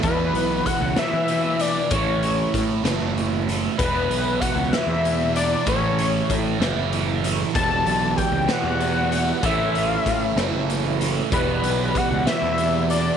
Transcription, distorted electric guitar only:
\new Staff \with { instrumentName = "Distorted electric guitar" } { \clef bass \time 6/8 \key e \dorian \tempo 4. = 64 <e, b, e>4. <e, b, e>4. | <a, e a>4. <a, e a>4. | <e, b, e>4. <e, b, e>4. | <a, e a>4. <a, e a>4. |
<e, b, e>4. <e, b, e>4. | <a, e a>4. <a, e a>4. | <e, b, e>4. <e, b, e>4. | }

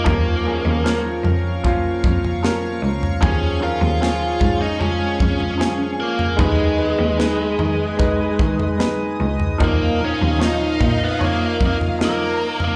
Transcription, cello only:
\new Staff \with { instrumentName = "Cello" } { \clef bass \time 4/4 \key aes \dorian \tempo 4 = 75 ees,8. ees,8. f,8. r16 f,4 des,8 | ees,8. ees,8. aes,8. r16 f,4. | ees,8. ees,8. ees8. r16 ees4 des,8 | ees,8. ees,8. bes,8. r16 f,4. | }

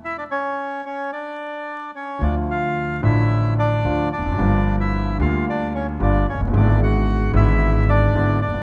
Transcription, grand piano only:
\new Staff \with { instrumentName = "Grand piano" } { \clef bass \time 4/4 \key d \minor \tempo 4 = 111 r1 | <d, d f a f'>4. <a,, a, d f a d'>4. <d, d f a f'>8 r32 e,32 f,32 fis,32 | <g,, g, d f g bes>4. <d, d g bes f'>4. <g,, g, d g bes f'>8 r32 f,,32 fis,,32 g,,32 | <gis,, gis, d gis b e'>4. <gis,, gis, d gis b e'>4. <gis,, gis, d gis b e'>8 r32 fis,,32 g,,32 r32 | }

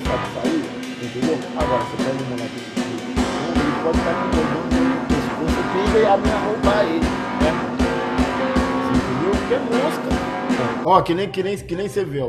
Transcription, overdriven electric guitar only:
\new Staff \with { instrumentName = "Overdriven electric guitar" } { \clef bass \time 4/4 \key c \major \tempo 4 = 155 <g b d' b'>8 r2. r8 | <g b d' b'>8 r2. r8 | <g, d g>8 <g, d>8 <bes, f bes>8 <g, d>8 <g, d g>4 <bes, f bes>8 <g, d>8 | <c g c'>8 <g, d>8 <bes, f bes>8 <g, d>8 <g, d g>4 <d a d'>8 <g, d>8 |
<g, d g>8 <g, d>8 <bes, f bes>8 <g, d>8 <g, d g>4 <bes, f bes>8 <g, d>8 | <bes, f bes>4 <g, d g>8 <c g c'>4. <g, d g>4 | <g, d g>8 <g, d>8 <bes, f bes>8 <g, d>8 <g, d g>4 <bes, f bes>8 <g, d>8 | }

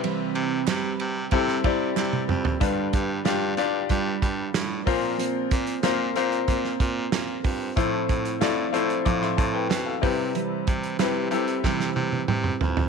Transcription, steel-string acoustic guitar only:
\new Staff \with { instrumentName = "Steel-string acoustic guitar" } { \time 4/4 \key c \major \tempo 4 = 93 <c e g c' g' b'>4 <g c' g' b'>4 <g c' g' b'>8 <g c' g' b'>8 <g c' g' b'>8 <g c' g' b'>8 | <g d' f' b'>4 <g d' f' b'>8 <d' f' b'>8 <g d' f' b'>4 <g d' f' b'>8 <c' f' bes'>8 | <bes c' f' bes'>4 <bes c' f' bes'>8 <c' f' bes'>8 <bes c' f' bes'>4 <bes c' f' bes'>8 <c' f' bes'>8 | <a, f a c' e' a'>4 <a c' e' a'>8 <a c' e' a'>8 <a, f a c' e' a'>4 <a c' e' a'>8 <g c' e' b'>8 |
<c e g c' e' b'>4 <g c' e' b'>8 <g c' e' b'>8 <c e g c' e' b'>4 <g c' e' b'>8 <g c' e' b'>8 | }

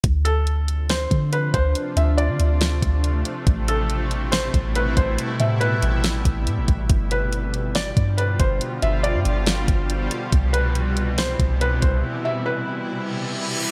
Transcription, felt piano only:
\new Staff \with { instrumentName = "Felt piano" } { \time 4/4 \key d \dorian \tempo 4 = 140 r8 a'4. c''4 b'8 c''8 | r8 e''8 d''2. | r8 a'4. c''4 b'8 c''8 | r8 e''8 b'2. |
r8 b'4. d''4 b'8 c''8 | r8 e''8 d''2. | r8 b'4. c''4 b'8 c''8 | r8 e''8 b'2. | }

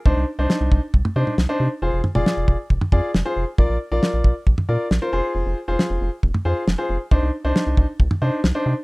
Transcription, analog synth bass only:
\new Staff \with { instrumentName = "Analog synth bass" } { \clef bass \time 4/4 \key f \dorian \tempo 4 = 136 c,16 c,16 r16 c,16 r16 c,16 c,16 r16 c,16 r16 c16 r16 c,16 r16 c16 r16 | f,,16 f,,16 r16 f,,16 r16 f,,16 f,,16 r16 f,,16 r16 f,16 r16 f,,16 r16 f,,16 r16 | bes,,16 bes,,16 r16 bes,,16 r16 bes,,16 bes,,16 r16 bes,,16 r16 bes,16 r16 bes,,16 r16 f,,16 r16 | f,,16 f,,16 r16 f,,16 r16 f,,16 f,,16 r16 f,,16 r16 f,16 r16 f,,16 r16 f,,16 r16 |
c,16 c,16 r16 c,16 r16 c,16 c,16 r16 c,16 r16 c16 r16 c,16 r16 c16 r16 | }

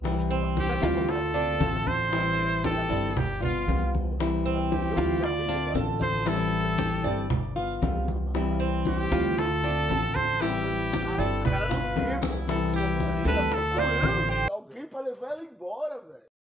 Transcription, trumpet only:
\new Staff \with { instrumentName = "Trumpet" } { \time 4/4 \key c \major \tempo 4 = 116 r4 g'4 a'4. c''8~ | c''4 a'4 g'8 f'4 r8 | r4 g'4 d''4 r8 c''8 | a'2 r2 |
r4 g'4 a'4. c''8 | g'4. a'8 b'4. r8 | a'8 g'4 b'8 a'8 c''4 c''8 | }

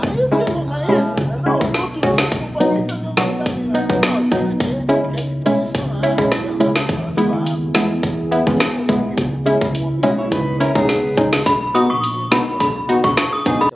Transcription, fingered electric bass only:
\new Staff \with { instrumentName = "Fingered electric bass" } { \clef bass \time 4/4 \key b \major \tempo 4 = 105 cis,8. cis,8. b,,8 cis,8. b,,8. cis,8 | b,,8. ais,,8. b,,8 b,,8. b,,16 r8 b,,8 | cis,8. cis,8. b,,8 cis,8. b,,8. cis,8 | e,8. dis,8. e,8 e,8. e,16 r8 b,,8 |
cis,8. cis,8. b,,8 cis,8. b,,8. cis,8 | b,,8. ais,,8. b,,8 b,,8. b,,16 r8 b,,8 | }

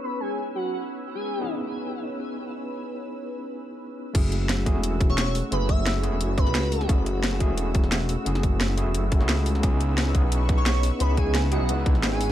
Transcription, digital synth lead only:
\new Staff \with { instrumentName = "Digital synth lead" } { \time 4/4 \key fis \dorian \tempo 4 = 175 b'8 gis'8 r8 fis'8 r4 r16 gis'8.~ | gis'16 r2. r8. | r1 | r2 r8. cis''8 r8. |
b'8 e''8 r4. b'4. | r1 | r1 | r2 r8. cis''8 r8. |
b'8 gis'8 r8 fis'8 r4 r16 gis'8. | }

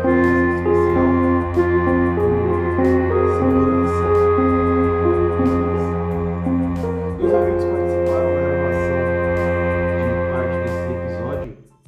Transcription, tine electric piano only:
\new Staff \with { instrumentName = "Tine electric piano" } { \time 11/8 \key f \minor \tempo 4 = 88 c'4 aes'8 c'4 f'8 c'8 aes'4 c'8 bes'8 | c'4 aes'8 c'4 f'8 c'8 aes'4 c'8 bes'8 | <f' aes' c'' f''>1~ <f' aes' c'' f''>4. | }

